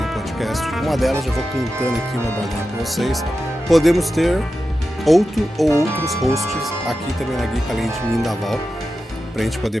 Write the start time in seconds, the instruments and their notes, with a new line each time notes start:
Already playing: hollow-body jazz guitar C3 E3 A#3
0.00 hollow-body jazz guitar D4, trombone E4
0.05 upright bass A#1
0.14 upright bass G1, trombone G3
0.23 upright bass E2, hollow-body jazz guitar C3 E3 A#3 D4, grand piano D3 G3 A#3 C4 E4, hi-hat pedal
0.28 trombone A#3
0.33 upright bass C2
0.43 upright bass A#1, trombone D4, mid tom
0.52 upright bass D2, hollow-body jazz guitar C3 E3 A#3 D4, trombone E4, mid tom
0.71 trombone A#3, floor tom
0.81 upright bass C2, hollow-body jazz guitar C3 E3 A#3 D4, snare, hi-hat pedal
0.98 grand piano D#3 G3 A3 C4 F4, saxophone section F3 A3 D#4 G4, kick, crash
1.08 upright bass F2, trombone section C3 D#3 A3, hollow-body jazz guitar F3 A3 D#4 G4, trumpet section G4 A5
1.13 trumpet section C5 D#5
1.27 trombone section D#3 A3 C4, trumpet section A4 D#5 G5 C6, muted upright bass stroke, kick, crash
1.37 upright bass G2, hollow-body jazz guitar F3 A3 D#4 G4, hi-hat pedal
1.66 upright bass A2, trombone section D#3 A3 C4, hollow-body jazz guitar F3 A3 D#4 G4, trumpet section A4 D#5 G5 C6, kick, ride
1.95 upright bass C3, hollow-body jazz guitar F3 A3 D#4 G4, kick, hi-hat pedal, ride
2.13 trombone section D3 F3 A#3, saxophone section D3 A#3 C4 G#4, trumpet section G#4 D5 F5 A#5
2.22 hollow-body jazz guitar A#2 G#3 C4 D4, upright bass A#2, kick, ride
2.41 trombone section D3 F3 G#3, trumpet section F4 C5 D5 G#5, snare
2.51 upright bass G#2, hollow-body jazz guitar A#2 G#3 C4 D4, trumpet section E4 G#4 C5, trombone section G4, kick, hi-hat pedal, ride
2.55 trumpet section G5
2.69 trombone section G#3 D4 F4, trumpet section D4 G#4 C5 F5, ride
2.80 upright bass E2, hollow-body jazz guitar A#2 G#3 C4, kick, ride
2.85 hollow-body jazz guitar D4
2.93 trumpet section G5
2.97 trombone section D3 F3 G#3, snare, ride
3.02 trumpet section F4 C5 D5 G#5
3.08 upright bass D2, hollow-body jazz guitar A#2 G#3 C4 D4, hi-hat pedal
3.25 saxophone section F3 A3 D#4 G4, trombone section C4 D#4 G4, kick, ride
3.30 trumpet section D#4 A4 C5 G5
3.37 upright bass C2, hollow-body jazz guitar F3 A3 D#4, kick, ride
3.42 hollow-body jazz guitar G4
3.53 trombone section A3 C4 F4
3.59 trumpet section D#4 A4 C5 F5
3.66 upright bass G1, hollow-body jazz guitar F3 A3 D#4 G4, kick, hi-hat pedal, ride
3.84 ride
3.93 upright bass A1, hollow-body jazz guitar F3 A3 D#4 G4, trombone section A3 C4 D#4, kick, ride
3.97 trumpet section C4 G4 A4 D#5
4.10 trombone section A3 C4 D#4, ride
4.14 trumpet section C4 G4 A4 D#5
4.24 upright bass A#1, hollow-body jazz guitar F3 A3 D#4 G4, kick, hi-hat pedal, ride
4.40 saxophone section D#3 A#3 C4 G4
4.51 upright bass C2, hollow-body jazz guitar C3 A#3 D#4 G4, kick, ride
4.70 kick
4.80 upright bass D#2, hollow-body jazz guitar C3 A#3 D#4 G4, kick, hi-hat pedal, ride
4.97 saxophone section F3 A3 D#4 G4, snare
5.09 upright bass F2, hollow-body jazz guitar F3 A3 D#4 G4, kick, ride
5.19 upright bass D#2
5.27 upright bass C2, snare
5.37 upright bass A2, hollow-body jazz guitar F3 A3 D#4 G4, kick, hi-hat pedal, ride
5.55 ride
5.66 hollow-body jazz guitar A#2 G#3 C4 D4, upright bass A#2, trombone section D3 F3 A#3, trumpet section G#4 D5 F5, kick, ride
5.70 trumpet section A#5
5.83 trombone section F3 G#3 D4, trumpet section C5 F5 G#5 D6, snare, ride
5.95 upright bass F2, hollow-body jazz guitar A#2 G#3 C4 D4, hi-hat pedal
6.13 snare, ride
6.23 upright bass G#2, hollow-body jazz guitar A#2 G#3 C4 D4, trombone section F3 G#3 D4, kick, ride
6.27 trumpet section C5 F5 G#5 D6
6.41 saxophone section D3 A#3 C4 G#4
6.52 upright bass G2, hollow-body jazz guitar A#2 G#3 C4 D4, kick, hi-hat pedal, ride
6.70 trombone section F3 G#3 C4, trumpet section G#4 D5 F5 C6, ride
6.80 upright bass F2, hollow-body jazz guitar A#2 G#3 C4 D4, kick, ride
6.91 snare
6.97 trombone section D3 F3 A#3, snare
7.01 trumpet section G#4 D5 F5 A#5
7.09 upright bass E2, hollow-body jazz guitar A#2 G#3 C4 D4, trombone section D3 F3 G#3, trumpet section F4 C5 D5, kick, hi-hat pedal, ride
7.13 trumpet section G#5
7.18 upright bass D2
7.25 upright bass A#1, saxophone section D3 A#3 C4 G#4, trombone section G#3 D4 G4, ride
7.29 trumpet section F4 C5 D5 G5
7.36 upright bass D2, hollow-body jazz guitar A#2 G#3 C4 D4, kick, ride
7.55 trombone section D3 F3 A#3, trumpet section G#4 D5 F5 A#5, kick, crash
7.65 upright bass C2, hollow-body jazz guitar A#2 G#3 C4 D4, hi-hat pedal
7.84 trombone section C3 D#3 A3, trumpet section G4 C5 D#5 A5, ride
7.92 upright bass F1, hollow-body jazz guitar F3 A3 D#4 G4, kick, ride
8.13 trombone section C4 D#4 G4, trumpet section D#4 A4 C5 G5
8.22 upright bass A1, hollow-body jazz guitar F3 A3 D#4 G4, kick, hi-hat pedal, ride
8.42 saxophone section F3 A3 D#4 G4, ride
8.51 upright bass G1, hollow-body jazz guitar F3 A3 D#4 G4, trombone section A3 C4 F4, kick, ride
8.57 trumpet section D#4 A4 C5 F5
8.70 trombone section A3 C4 F4, trumpet section D#4 A4 C5 F5
8.80 upright bass A#1, hollow-body jazz guitar F3 A3 D#4 G4, kick, hi-hat pedal, ride
8.98 ride
9.09 upright bass A1, hollow-body jazz guitar A2 G3 C4 E4, kick, ride
9.37 upright bass C2, hollow-body jazz guitar A2 G3 C4 E4, kick, hi-hat pedal, ride
9.53 saxophone section D#3 C4 D4 F#4, ride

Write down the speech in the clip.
no podcast. Uma delas, já vou cantando aqui uma bolinha para vocês. Podemos ter outro ou outros hosts aqui também na Geek, além de mim da Val, para a gente poder